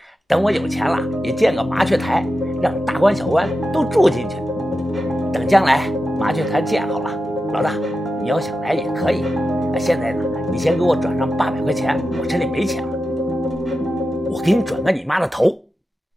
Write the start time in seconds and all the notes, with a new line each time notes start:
0.31 F2
0.47 C3
0.63 D#4
0.81 G#4
0.97 C5
1.13 D#5
1.28 C5
1.45 D#4
1.60 C3
1.77 F2
1.92 D#4
2.07 C3
2.24 G#4
2.41 C5
2.58 D#5
2.74 C5
2.91 D#4
3.09 C3
3.26 F2 C5
3.38 C3 G#4
3.50 C5
3.59 D#4 G#5
3.76 D#5
3.88 G#4
3.99 C5
4.12 G#5
4.23 D#5
4.36 G#4
4.40 D#4
4.48 C5
4.56 C3 G#5
4.71 F2 C5
4.85 D#4 G#4
4.97 C5
5.06 C3
5.10 G#5
5.22 D#5
5.34 G#4
5.46 C5
5.59 G#5
5.71 D#5
5.83 D#4 G#4
5.94 C5
6.02 C3
6.06 G#5
6.19 G#2 C5
6.31 G#4
6.35 D#3
6.44 C5
6.52 D#4 G#5
6.67 F5
6.78 G#4
6.89 C5
7.01 G#5
7.12 F5
7.24 G#4
7.28 D#4
7.36 C5
7.44 D#3
7.49 G#5
7.60 G#2 C5
7.71 D#4 G#4
7.83 C5
7.90 D#3 G#5
8.06 F5
8.18 G#4
8.29 C5
8.41 G#5
8.53 F5
8.65 G#4
8.70 D#4
8.77 C5
8.85 D#3
8.89 G#5
9.01 F2 C5
9.13 C3 G#4
9.24 C5
9.33 D#4 G#5
9.49 D#5
9.61 G#4
9.75 C5
9.86 G#5
9.98 D#5
10.11 D#4 G#4
10.24 C5
10.33 C3 G#5
10.47 F2 C5
10.60 D#4 G#4
10.71 C5
10.80 C3
10.84 G#5
10.95 D#5
11.08 G#4
11.20 C5
11.32 G#5
11.43 D#5
11.56 D#4 G#4
11.69 C5
11.77 C3
11.81 G#5
11.94 E2 C5
12.06 G4
12.11 E3
12.18 C5
12.25 C4
12.31 G5
12.43 C5
12.55 G4
12.68 C5
12.79 G5
12.92 C5
13.05 G4
13.10 C4
13.18 C5
13.27 E3 G5
13.44 E2 C5
13.57 G4
13.62 C4
13.71 C5
13.80 E3
13.85 G5
13.99 C5
14.13 G4
14.26 C5
14.39 G5
14.52 C5
14.65 G4
14.69 C4
14.77 C5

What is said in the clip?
等我有钱了，也建个麻雀台，让大官小官都住进去。等将来麻雀台建好了，老大你要想来也可以。啊，现在呢？”你先给我转上八百块钱，我这里没钱了。我给你转个你妈的头！